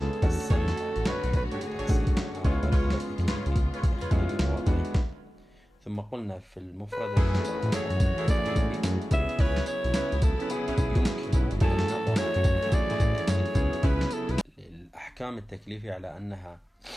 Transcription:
Already playing: C#3 G#3 B3 C#4 F4 G#4 A4
0.13 closed hi-hat
0.22 E2 D3 A3 C#4 D4 F#4 C#5, kick, closed hi-hat
0.40 closed hi-hat
0.50 E2 D4 F#4 A4 C#5, kick, closed hi-hat
0.68 snare, closed hi-hat
0.77 closed hi-hat
0.96 A1, closed hi-hat
1.05 B1 D4 F#4 A4 B4 C#5, snare, closed hi-hat
1.24 B1, closed hi-hat
1.33 B4, kick, closed hi-hat
1.51 D4 F#4 G#4 A4 C#5, closed hi-hat
1.61 closed hi-hat
1.79 A1 D4 F#4 A4 C#5, closed hi-hat
1.88 A1 A3 C#4 D4 F#4, kick, closed hi-hat
2.07 kick, closed hi-hat
2.17 snare, closed hi-hat
2.35 closed hi-hat
2.44 C#2 C#3 G#3 B3 C#4 E4 F4 B4 C#5, kick, closed hi-hat
2.52 F4
2.63 D2, closed hi-hat
2.72 C#2 F4 B4 C#5, kick, closed hi-hat
2.90 snare, closed hi-hat
3.00 closed hi-hat
3.18 F2, closed hi-hat
3.27 C#2 F4 B4 C#5, snare, closed hi-hat
3.46 C#2, closed hi-hat
3.56 kick, closed hi-hat
3.73 F4 B4 C#5, closed hi-hat
3.83 kick, closed hi-hat
4.01 F2 F4 B4 C#5, closed hi-hat
4.11 F2 G#3 B3 C#4 E4, kick, closed hi-hat
4.19 F4
4.29 closed hi-hat
4.39 C#2, snare, closed hi-hat
4.57 closed hi-hat
4.66 E2 D3 F#3 G#3 B3 D4 E4 F#4, kick, closed hi-hat
4.85 closed hi-hat
4.94 kick, snare
6.92 B4
7.16 F#2 E3 F#3 A3 C#4 E4 F#4 G#4 A4, kick, closed hi-hat, crash
7.35 snare, closed hi-hat
7.45 closed hi-hat, tambourine
7.63 A2, closed hi-hat
7.72 F#2 E4 G#4 A4 C#5, snare, closed hi-hat, tambourine
7.90 F#2, closed hi-hat
8.00 kick, closed hi-hat, tambourine
8.18 E4 G#4 A4, closed hi-hat
8.28 A3 C#4 E4 G#4 D5, kick, closed hi-hat, tambourine
8.46 A2 E4 G#4 A4, closed hi-hat
8.56 A2 G#3 C#4 E4 G#4, kick, closed hi-hat, tambourine
8.62 A3
8.74 closed hi-hat
8.83 F#2, snare, closed hi-hat, tambourine
9.02 closed hi-hat
9.11 C#2 C#3 B3 C#4 E4 G4 E5, kick, closed hi-hat, tambourine
9.19 G#4
9.29 closed hi-hat
9.39 C#2 C#4 E4 B4 C#5, kick, closed hi-hat
9.56 snare, closed hi-hat
9.66 C#5, closed hi-hat, tambourine
9.84 B1, closed hi-hat
9.94 C#2 C#4 E4 B4, snare, closed hi-hat, tambourine
10.12 C#2, closed hi-hat
10.22 A4, kick, closed hi-hat, tambourine
10.40 C#4 E4 B4, closed hi-hat
10.50 B3 C#4 E4 G#4, closed hi-hat, tambourine
10.68 B1 C#4 E4 B4, closed hi-hat
10.77 B1 B3 C#4 E4 G#4, kick, closed hi-hat, tambourine
10.95 kick, closed hi-hat
11.05 snare, closed hi-hat, tambourine
11.23 closed hi-hat
11.33 B1 C#4 E4 B4, kick, closed hi-hat, tambourine
11.51 G1, closed hi-hat
11.60 F#2 E3 G#3 A3 C#4 E4 F#4 G#4 A4 G#5, kick, closed hi-hat
11.68 A3
11.79 snare, closed hi-hat
11.88 closed hi-hat, tambourine
12.07 A2, closed hi-hat
12.16 F#2 A3 E4 G#4 C#5, snare, closed hi-hat, tambourine
12.34 F#2, closed hi-hat
12.44 kick, closed hi-hat, tambourine
12.62 A3 E4 G#4, closed hi-hat
12.71 A3 C#4 E4 G#4 D5, kick, closed hi-hat, tambourine
12.90 A2 A3 E4 G#4, closed hi-hat
12.99 A2 A3 C#4 E4 G#4, kick, closed hi-hat, tambourine
13.18 closed hi-hat
13.27 F#2 C#5, snare, closed hi-hat, tambourine
13.45 closed hi-hat
13.55 C#2 C#3 B3 C#4 E4 G#4, kick, closed hi-hat, tambourine
13.73 closed hi-hat
13.83 C#2 C#4 E4 B4, kick, closed hi-hat
14.01 snare, closed hi-hat
14.11 A4, closed hi-hat, tambourine
14.29 B1 B4, closed hi-hat
14.38 closed hi-hat

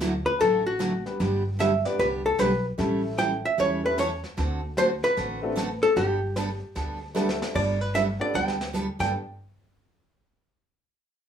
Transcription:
Already playing: D2 D5
0.00 D3 F#3 A3 E4 F#4, snare, hi-hat pedal
0.26 B4
0.40 A1 D3 F#3 A3 E4 F#4 A4, brush sweep, snare
0.67 F#4
0.79 D3 F#3 A3 E4 F#4, snare, hi-hat pedal
1.05 G3 B3 D4 G4 B4, snare
1.20 G1 D3 G3 B3 D4 G4, brush sweep, snare
1.59 D3 G3 B3 D4 G4 E5, snare, hi-hat pedal
1.85 G3 B3 D4 G4 B4 D5, snare
1.99 C2 D3 G3 B3 D4 G4 B4, brush sweep, snare
2.26 A4
2.38 B1 D3 G3 B3 D4 G4 B4, snare, hi-hat pedal
2.78 A1 E3 G3 A3 C#4 E4 G4 A4, brush sweep, snare
3.18 E3 G3 C#4 E4 A4 G5, snare, hi-hat pedal
3.45 E5
3.58 E2 E3 G3 C#4 E4 A4 C#5, brush sweep, snare
3.84 A3 C#4 E4 G4 B4
3.98 E3 G3 C#4 E4 A4 C#5, snare, hi-hat pedal
4.24 snare
4.37 D2 D3 A3 C4 F#4 A4, brush sweep, snare
4.77 D3 A3 C4 F#4 A4 C5, snare, hi-hat pedal
5.03 B4, snare
5.17 A1 D3 A3 C4 F#4 A4, brush sweep, snare
5.42 A3 C4 D4 F#4 A4
5.56 D3 A3 C4 F#4 A4, snare, hi-hat pedal
5.82 A4, snare
5.96 G1 G3 B3 D4 G4 A4, brush sweep, snare
6.36 G3 B3 D4 A4, snare, hi-hat pedal
6.75 D2 G3 B3 D4 A4, brush sweep, snare
7.14 G3 A3 B3 D4 G4 A4, snare, hi-hat pedal
7.29 snare
7.42 snare
7.54 G1 G3 B3 D4 A4 D5, brush sweep, kick, crash
7.81 B4
7.94 G3 B3 D4 A4 E5, snare, hi-hat pedal
8.20 B3 D4 G4 A4 D5
8.34 D2 G3 B3 D4 A4 G5, snare
8.48 snare
8.61 snare
8.73 G3 B3 D4 A4, snare, hi-hat pedal
8.99 G1 G3 B3 D4 G4 A4 G5, kick, snare, crash

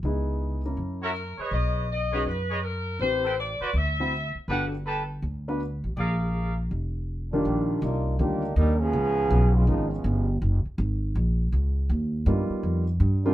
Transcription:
0.03 C#2 B3 D#4 E4 G#4
0.65 A#3 C#4 E4 A#4
0.77 F#2
1.02 F#4 A#4 C#5 E5
1.38 G#4 B4 C#5 D#5, muted upright bass stroke
1.51 B1 D#5
1.92 D#5
2.12 C#4 D#4 F#4 G#4 B4 C#5 D#5
2.25 F#2 B4
2.50 G#4 B4 C#5 D#5
2.65 A#4
2.99 A1 C4 E4 G4 B4 C5
3.24 A4 B4 C5 G5
3.39 D5
3.61 F#4 B4 C5 D5, muted upright bass stroke
3.73 D2 E5
4.00 C4 E4 F#4 C5
4.35 muted upright bass stroke
4.48 G1 B3 D4 F#4 G4 A4 B4 F#5
4.86 G4 A4 B4 A5
5.22 D2
5.48 B3 D4 F#4 B4
5.84 A1
5.97 A#1 G#4 A#4 D5 F5
6.71 F1
7.32 D#3 G3 A#3 D4 F4 G4
7.45 A#1
7.82 C2 A#3 D4 D#4 F4
8.18 D2 D#3 G3 A#3 D4 D#4 F4 G4
8.56 D#2 G3 D4 D#4 A#4
8.79 F3 B3 C#4 G#4
8.93 C#2
9.30 B1
9.55 G#3 B3 C#4 F4
9.67 G#1 D#3 F3 G#3 B3 C#4 D#4 F4
9.91 F3 G#3 B3 C#4
10.04 G1
10.42 F#1
10.65 muted upright bass stroke
10.78 G#1
11.15 A#1
11.52 C#2
11.89 D#2
12.26 G2 G3 A#3 B3 D#4 F4
12.50 muted upright bass stroke
12.63 F2
13.00 G2
13.24 D#3 G3 A#3 C4 D4 F4

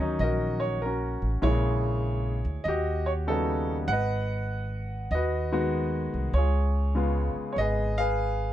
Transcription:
Already playing: F#4 C#5
0.00 D2 D#3 F#3 C#4 D#4
0.19 A#1 F#4 A#4 D#5
0.60 C#5
0.82 C#4 F#4 A#4
1.22 A1
1.42 A#1 C#3 G#3 A#3 E4 C#5
1.46 E4 G#4
2.45 D2
2.64 D#2 D#5
2.68 F#4 G4
3.06 C#5
3.27 C#3 G3 B3 D#4 A4
3.31 C#4 F#4
3.88 G#1 F#5
3.92 B4 D#5
5.11 D#2 F#4 B4 D#5
5.52 D#3 G#3 B3 F#4
6.14 C2
6.33 C#2 F4 C#5
6.38 G#4
6.95 C#3 G#3 B3 F4
7.35 muted upright bass stroke
7.53 G#1 C#5
7.58 G#4 B4 D#5
7.98 G#4 B4 F5

